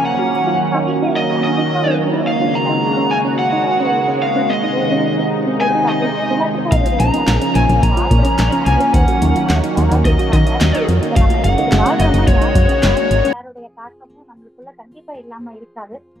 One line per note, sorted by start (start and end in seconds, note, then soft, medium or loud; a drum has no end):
0.00 4.46 A#3 medium
0.00 2.23 C#4 medium
0.05 2.25 D#3 medium
0.05 2.25 F#3 medium
0.05 0.85 F#5 medium
0.19 0.42 F#4 medium
0.47 0.70 F4 medium
0.75 0.98 D#4 medium
1.02 1.26 D#4 medium
1.16 1.43 D#5 loud
1.30 1.53 F#4 medium
1.44 1.96 D#5 loud
1.58 1.81 D#4 medium
1.86 2.09 D#4 medium
2.14 2.25 D#4 medium
2.27 4.47 C#3 medium
2.27 6.68 G#3 medium
2.27 4.47 F#4 medium
2.27 2.56 F5 loud
2.41 2.64 F4 medium
2.55 3.12 A#5 loud
2.69 2.92 D#4 medium
2.97 3.20 C#4 medium
3.11 3.18 G#5 loud
3.25 3.48 C#4 medium
3.39 4.22 F#5 loud
3.52 3.76 D#4 medium
3.80 4.03 C#4 medium
4.08 4.31 C#4 medium
4.22 4.51 F5 medium
4.36 4.47 C#4 medium
4.50 6.70 C3 medium
4.50 6.70 D#3 medium
4.50 6.70 D#4 medium
4.50 5.29 D#5 medium
4.64 4.87 D#4 medium
4.92 5.15 C#4 medium
5.19 5.42 C4 medium
5.47 5.70 C4 medium
5.61 5.87 G#5 loud
5.75 5.98 D#4 medium
5.89 6.40 D#5 medium
6.03 6.26 C4 medium
6.30 6.53 C4 medium
6.58 6.70 C4 medium
6.72 6.83 A#1 loud
6.72 8.92 C#3 medium
6.72 8.92 F3 medium
6.72 13.33 A#3 medium
6.72 11.12 C#4 medium
6.72 7.01 F5 medium
6.72 kick loud
6.72 closed hi-hat medium
6.86 7.09 F4 medium
6.86 closed hi-hat medium
7.00 7.11 A#1 loud
7.00 7.57 A#5 loud
7.00 closed hi-hat medium
7.14 7.37 D#4 medium
7.14 closed hi-hat soft
7.27 7.39 A#1 loud
7.27 snare loud
7.27 clap loud
7.27 closed hi-hat medium
7.41 7.64 C#4 medium
7.41 closed hi-hat medium
7.55 7.67 A#1 loud
7.55 7.81 G#5 loud
7.55 closed hi-hat medium
7.69 7.81 A#1 loud
7.69 7.92 C#4 medium
7.69 closed hi-hat medium
7.83 7.94 A#1 loud
7.83 8.69 A#5 loud
7.83 kick loud
7.83 closed hi-hat medium
7.97 8.20 F4 medium
7.97 closed hi-hat medium
8.11 8.22 A#2 medium
8.11 kick loud
8.11 closed hi-hat medium
8.25 8.48 C#4 medium
8.25 closed hi-hat medium
8.38 8.50 A#1 medium
8.38 snare loud
8.38 clap loud
8.38 closed hi-hat medium
8.52 8.75 C#4 medium
8.52 closed hi-hat medium
8.66 8.78 C2 medium
8.66 8.94 G#5 medium
8.66 closed hi-hat medium
8.80 8.92 C#4 medium
8.80 closed hi-hat medium
8.94 9.05 D#2 loud
8.94 11.14 D#3 medium
8.94 11.14 F#3 medium
8.94 9.74 F#5 medium
8.94 kick loud
8.94 closed hi-hat medium
9.08 9.31 F#4 medium
9.08 closed hi-hat medium
9.22 9.33 D#2 loud
9.22 closed hi-hat medium
9.36 9.59 F4 medium
9.36 closed hi-hat soft
9.50 9.61 D#2 loud
9.50 snare loud
9.50 clap loud
9.50 closed hi-hat medium
9.64 9.87 D#4 medium
9.64 closed hi-hat medium
9.77 9.89 D#2 loud
9.77 closed hi-hat medium
9.91 10.03 D#2 medium
9.91 10.14 D#4 medium
9.91 closed hi-hat medium
10.05 10.17 D#2 loud
10.05 10.32 D#5 loud
10.05 kick loud
10.05 closed hi-hat medium
10.19 10.42 F#4 medium
10.19 closed hi-hat medium
10.33 10.44 D#3 loud
10.33 10.85 D#5 loud
10.33 kick loud
10.33 closed hi-hat medium
10.47 10.70 D#4 medium
10.47 closed hi-hat medium
10.61 10.72 D#2 medium
10.61 snare loud
10.61 clap loud
10.61 closed hi-hat medium
10.75 10.98 D#4 medium
10.75 closed hi-hat medium
10.89 11.00 F2 medium
10.89 closed hi-hat medium
11.03 11.14 D#4 medium
11.03 closed hi-hat medium
11.16 11.28 F#1 loud
11.16 13.33 C#3 medium
11.16 13.33 G#3 medium
11.16 13.33 F#4 medium
11.16 11.44 F5 loud
11.16 kick loud
11.16 closed hi-hat medium
11.30 11.53 F4 medium
11.30 closed hi-hat medium
11.44 11.56 F#1 loud
11.44 11.96 F#5 loud
11.44 closed hi-hat medium
11.58 11.81 D#4 medium
11.58 closed hi-hat soft
11.72 11.83 F#1 loud
11.72 snare loud
11.72 clap loud
11.72 closed hi-hat medium
11.86 12.09 C#4 medium
11.86 closed hi-hat medium
12.00 12.11 F#1 loud
12.00 12.27 D#5 medium
12.00 closed hi-hat medium
12.14 12.25 F#1 loud
12.14 12.37 C#4 medium
12.14 closed hi-hat medium
12.27 12.39 F#1 loud
12.27 12.82 C#5 medium
12.27 kick loud
12.27 closed hi-hat medium
12.41 12.64 D#4 medium
12.41 closed hi-hat medium
12.55 12.67 F#2 medium
12.55 kick medium
12.55 closed hi-hat medium
12.69 12.92 C#4 medium
12.69 closed hi-hat medium
12.83 12.95 F#1 loud
12.83 13.33 C#5 medium
12.83 snare loud
12.83 clap loud
12.83 closed hi-hat medium
12.97 13.20 C#4 medium
12.97 closed hi-hat medium
13.11 13.22 G#1 medium
13.11 closed hi-hat medium
13.25 13.33 C#4 medium
13.25 closed hi-hat medium